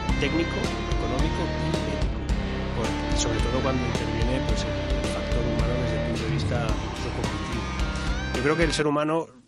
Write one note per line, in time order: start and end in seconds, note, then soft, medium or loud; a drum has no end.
0.00 0.64 C3 medium
0.00 0.64 C4 medium
0.00 0.64 D#4 medium
0.00 0.64 G4 medium
0.09 0.60 C1 medium
0.09 0.63 C2 medium
0.09 0.64 G2 medium
0.09 0.64 C3 loud
0.09 0.62 C5 medium
0.09 0.67 C6 loud
0.09 kick loud
0.09 crash medium
0.62 1.15 D1 loud
0.62 1.18 D2 medium
0.62 1.19 A2 loud
0.62 1.18 D3 medium
0.62 1.19 D3 loud
0.62 1.18 A3 medium
0.62 1.18 A4 medium
0.62 1.18 D5 medium
0.62 1.16 F5 loud
0.62 snare loud
0.62 crash medium
0.67 1.17 F4 medium
0.92 kick medium
1.17 1.70 D#1 medium
1.17 1.74 D#2 loud
1.17 1.74 A#2 loud
1.17 1.74 D#3 loud
1.17 1.73 A#3 medium
1.17 2.82 D#4 medium
1.17 1.98 D#4 medium
1.17 1.74 A#4 medium
1.17 1.98 D#5 medium
1.17 kick loud
1.17 crash medium
1.70 2.81 C3 medium
1.70 2.81 C4 medium
1.70 2.81 G4 medium
1.70 snare loud
1.70 crash medium
1.75 2.00 D1 loud
1.75 2.01 D2 medium
1.75 2.02 A2 loud
1.75 2.02 D3 loud
2.02 2.27 C1 medium
2.02 2.24 C2 medium
2.02 2.24 G2 medium
2.02 kick medium
2.28 2.80 C1 loud
2.28 2.84 C2 medium
2.28 2.85 G2 medium
2.28 2.86 C3 loud
2.28 kick loud
2.28 crash medium
2.79 3.37 D3 medium
2.79 3.37 A3 medium
2.79 3.36 D5 medium
2.84 3.35 D1 medium
2.84 3.40 D2 medium
2.84 3.40 A2 loud
2.84 3.42 D3 loud
2.84 3.36 D4 medium
2.84 3.41 D5 medium
2.84 snare loud
2.84 crash medium
3.12 kick medium
3.34 3.91 A#3 medium
3.34 3.92 D#4 medium
3.34 3.63 A4 medium
3.34 3.92 A#4 medium
3.34 3.62 A5 loud
3.39 3.90 D#1 medium
3.39 3.94 D#2 medium
3.39 3.94 A#2 loud
3.39 3.95 D#3 medium
3.39 kick loud
3.39 crash medium
3.64 3.92 G4 medium
3.64 3.91 G5 loud
3.90 6.10 D4 medium
3.90 6.08 D5 medium
3.94 4.45 D1 loud
3.94 4.48 D2 loud
3.94 4.49 A2 loud
3.94 4.48 D3 medium
3.94 4.49 D3 loud
3.94 4.49 A3 medium
3.94 4.49 A4 medium
3.94 4.49 D5 medium
3.94 snare loud
3.94 crash medium
4.22 kick medium
4.48 5.00 C1 medium
4.48 5.03 C2 loud
4.48 5.04 G2 medium
4.48 5.04 C3 medium
4.48 5.04 C3 loud
4.48 5.03 D#3 medium
4.48 5.03 C4 medium
4.48 5.04 G4 medium
4.48 kick loud
4.48 crash medium
4.90 kick medium
5.04 5.55 D1 loud
5.04 5.58 D2 medium
5.04 5.59 A2 medium
5.04 5.59 D3 medium
5.04 5.59 D3 loud
5.04 5.60 A3 medium
5.04 5.59 A4 medium
5.04 5.59 D5 medium
5.04 snare loud
5.04 crash medium
5.32 kick medium
5.59 6.10 D#1 medium
5.59 6.13 D#2 loud
5.59 6.14 A#2 loud
5.59 6.14 D#3 loud
5.59 6.15 A#3 medium
5.59 kick loud
5.59 crash medium
5.63 6.16 D#3 medium
5.63 6.16 A#4 medium
6.14 6.65 D1 loud
6.14 6.68 D2 loud
6.14 6.69 A2 loud
6.14 6.69 D3 loud
6.14 6.70 D3 medium
6.14 6.70 A3 medium
6.14 6.69 A4 medium
6.14 6.70 D5 medium
6.14 snare medium
6.29 high tom medium
6.42 mid tom medium
6.55 floor tom medium
6.69 6.91 C1 medium
6.69 7.50 C2 medium
6.69 8.07 C2 medium
6.69 7.51 G2 medium
6.69 7.51 C3 medium
6.69 7.51 G3 medium
6.69 kick loud
6.69 crash loud
6.73 7.50 D#4 medium
6.96 7.42 C1 medium
6.96 7.53 C3 medium
6.96 ride medium
7.24 8.36 D#4 medium
7.24 7.52 A#4 medium
7.24 7.51 D#5 medium
7.24 snare loud
7.24 ride medium
7.51 8.42 C2 medium
7.51 8.83 G2 medium
7.51 8.83 C3 medium
7.51 8.09 C3 medium
7.51 8.83 G3 medium
7.51 8.83 D#4 medium
7.51 7.78 C5 medium
7.51 7.80 F5 medium
7.51 ride medium
7.55 8.83 C2 medium
7.79 8.83 G2 medium
7.79 8.06 D#5 medium
7.79 8.07 G5 medium
7.79 kick loud
7.79 ride medium
8.07 8.83 C3 medium
8.07 8.83 G5 medium
8.07 kick medium
8.07 ride medium
8.34 8.83 D#4 medium
8.34 snare loud
8.34 ride medium
8.62 8.83 G3 medium
8.62 kick medium
8.62 ride medium